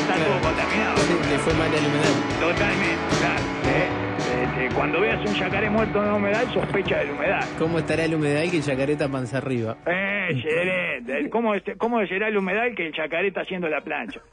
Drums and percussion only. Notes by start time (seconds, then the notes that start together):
0.02 tambourine
0.16 ride, tambourine
0.43 kick, ride
0.56 snare, tambourine
0.69 ride, tambourine
0.83 tambourine
0.96 kick, snare, ride, tambourine
1.09 tambourine
1.23 kick, ride, tambourine
1.49 kick, ride, tambourine
1.76 ride, tambourine
1.89 tambourine
2.03 snare, ride, tambourine
2.30 kick, ride, tambourine
2.43 tambourine
2.56 kick, ride, tambourine
2.70 snare, tambourine
2.82 ride, tambourine
3.09 kick, snare, ride, tambourine
3.23 tambourine
3.37 kick, ride, tambourine
3.64 kick, floor tom, crash
3.91 mid tom
4.18 snare
4.31 floor tom
4.44 floor tom
4.71 kick, floor tom
5.11 floor tom
5.25 snare
5.37 floor tom
5.51 floor tom, mid tom
5.65 floor tom, mid tom
5.78 kick, floor tom
6.05 mid tom
6.33 snare
6.45 floor tom
6.58 floor tom
6.85 kick, floor tom
7.26 floor tom
7.40 snare
7.52 floor tom
7.66 floor tom, mid tom
7.79 floor tom, mid tom
7.93 kick, floor tom
8.20 mid tom
8.48 snare
8.60 floor tom
8.74 floor tom
9.00 kick, floor tom
9.41 floor tom
9.55 snare
9.68 floor tom
9.82 floor tom, mid tom
9.96 floor tom, mid tom
10.09 kick, floor tom
10.75 floor tom
10.89 floor tom
11.16 kick, floor tom
11.30 floor tom
11.57 floor tom
11.71 snare
11.84 floor tom, mid tom
11.97 floor tom, mid tom
12.11 floor tom, mid tom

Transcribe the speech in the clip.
está Claro. todo contaminado. Sí, le fue mal al humedal. Totalmente, claro. Eh, este, cuando veas un yacaré muerto en un humedal, sospecha del humedal. ¿Cómo estará el humedal que el yacaré está panza arriba? Eh, excelente. ¿Cómo, este- ¿Cómo será el humedal que el yacaré está haciendo la plancha?